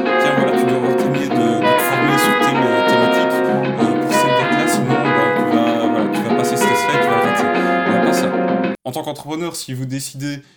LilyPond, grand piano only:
\new Staff \with { instrumentName = "Grand piano" } { \time 4/4 \key des \major \tempo 4 = 192 << { r1 | r1 | r2. ges''16 aes''8. | r1 |
r2. f''8 aes''8 | r1 | r1 | } \\ { <bes c' f' ges'>8. r16 <bes c' f' ges'>16 r16 <bes c' f' ges'>8. r16 <bes c' f' ges'>4 r8 | <bes ces' ees' f'>4. r8. <bes ces' ees' f'>8. r8 <bes ces' ees' f'>16 r16 | <bes c' f' ges'>8. r16 <bes c' f' ges'>16 r16 <bes c' f' ges'>8. r16 <bes c' f' ges'>4 r8 | <bes ces' ees' f'>4. r8. <bes ces' ees' f'>8. r8 <bes ces' ees' f'>16 r16 |
<bes ces' ees' f'>8. r16 <bes ces' ees' f'>16 r16 <bes ces' ees' f'>8. r16 <bes ces' ees' f'>4 r8 | <aes b f'>4. r8. <aes b f'>8. r8 <aes b f'>16 r16 | <ges bes c' f'>8. r16 <ges bes c' f'>16 r16 <ges bes c' f'>8. r16 <ges bes c' f'>4 r8 | } >> }